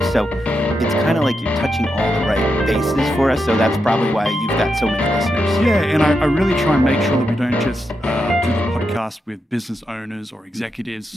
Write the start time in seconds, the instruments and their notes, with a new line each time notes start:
Already playing: electric slide guitar A#4
0.07 fingered electric bass A#1, muted overdriven electric guitar stroke
0.32 fingered electric bass A#1, muted overdriven electric guitar stroke
0.46 fingered electric bass D2, overdriven electric guitar A#2 F3 G#3 D4
0.69 fingered electric bass D#2, tonewheel organ G#3 A#3 C4 D4 F4, muted overdriven electric guitar stroke
0.84 fingered electric bass G2, overdriven electric guitar A#2 F3 G#3 D4
1.08 fingered electric bass A#2, muted overdriven electric guitar stroke
1.22 fingered electric bass A#2, electric slide guitar C6, muted overdriven electric guitar stroke
1.45 fingered electric bass D#2, overdriven electric guitar A#2 F3 G#3 D4
1.60 fingered electric bass F1, electric slide guitar G5, muted overdriven electric guitar stroke
1.84 electric slide guitar D5, muted overdriven electric guitar stroke
1.98 fingered electric bass A1, overdriven electric guitar F2 D#3 A3 C4, electric slide guitar F5
2.22 fingered electric bass C2, electric slide guitar D5, muted overdriven electric guitar stroke
2.34 fingered electric bass C2, overdriven electric guitar F2 D#3 A3 C4, tonewheel organ G3 A3 C4 D#4 F4, electric slide guitar G4
2.59 fingered electric bass C2, electric slide guitar C5, muted overdriven electric guitar stroke
2.72 fingered electric bass D2, tonewheel organ G3 A3 C4 D#4 F4, electric slide guitar G4, muted overdriven electric guitar stroke
2.97 fingered electric bass D2, overdriven electric guitar F2 D#3 A3 C4, electric slide guitar D4
3.11 fingered electric bass D#2, electric slide guitar F4, muted overdriven electric guitar stroke
3.36 fingered electric bass D#2, electric slide guitar G4, muted overdriven electric guitar stroke
3.49 fingered electric bass G2, overdriven electric guitar D#3 A#3 C#4 G4, tonewheel organ G3 A#3 C#4 D#4 F4
3.73 fingered electric bass G#2, muted overdriven electric guitar stroke
3.87 fingered electric bass C3, overdriven electric guitar D#3 A#3 C#4 G4
4.12 fingered electric bass D#3, muted overdriven electric guitar stroke
4.24 fingered electric bass D#3, electric slide guitar C6, muted overdriven electric guitar stroke
4.49 fingered electric bass A1, overdriven electric guitar D#3 A#3 C#4 G4, tonewheel organ G#3 A#3 C4 D4 G#4
4.62 fingered electric bass A#1, electric slide guitar G5, muted overdriven electric guitar stroke
4.86 electric slide guitar D5, muted overdriven electric guitar stroke
4.99 fingered electric bass D2, overdriven electric guitar A#2 F3 G#3 D4, tonewheel organ G#3 A#3 C4 D4 F4, electric slide guitar F5
5.24 fingered electric bass F2, electric slide guitar D5, muted overdriven electric guitar stroke
5.37 fingered electric bass F2, overdriven electric guitar A#2 F3 G#3 D4, electric slide guitar G4
5.62 fingered electric bass F2, electric slide guitar C5, muted overdriven electric guitar stroke
5.75 fingered electric bass G2, muted overdriven electric guitar stroke
5.79 electric slide guitar G4
5.99 fingered electric bass F2, overdriven electric guitar A#2 F3 G#3 D4, electric slide guitar D4
6.13 fingered electric bass A#1, electric slide guitar F4, muted overdriven electric guitar stroke
6.37 fingered electric bass A#1, muted overdriven electric guitar stroke
6.42 electric slide guitar F4
6.51 fingered electric bass D2, overdriven electric guitar A#2 F3 G#3 D4
6.75 fingered electric bass D#2, tonewheel organ G#3 A#3 C4 D4 F4, muted overdriven electric guitar stroke
6.89 fingered electric bass G2, overdriven electric guitar A#2 F3 G#3 D4
7.13 fingered electric bass A#2, muted overdriven electric guitar stroke
7.27 fingered electric bass A#2, muted overdriven electric guitar stroke
7.52 fingered electric bass A#2, overdriven electric guitar A#2 F3 G#3 D4, tonewheel organ G#3 A#3 C4 D4 F4
7.65 fingered electric bass A#1, muted overdriven electric guitar stroke
7.90 muted overdriven electric guitar stroke
8.04 fingered electric bass D2, overdriven electric guitar A#2 F3 G#3 D4
8.28 fingered electric bass F2, tonewheel organ G#3 A#3 C4 D4 F4, electric slide guitar F5, muted overdriven electric guitar stroke
8.42 fingered electric bass F2, overdriven electric guitar A#2 F3 G#3 D4, electric slide guitar C#5
8.66 fingered electric bass F2, electric slide guitar A#4, muted overdriven electric guitar stroke
8.79 fingered electric bass G2, tonewheel organ G#3 A#3 C4 D4 F4, electric slide guitar G#4, muted overdriven electric guitar stroke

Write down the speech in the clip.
So it's kind of like you're touching all the right bases for us. So that's probably why you've got so many listeners. Yeah, and I, I really try and make sure that we don't just uh, do the podcast with business owners or executives.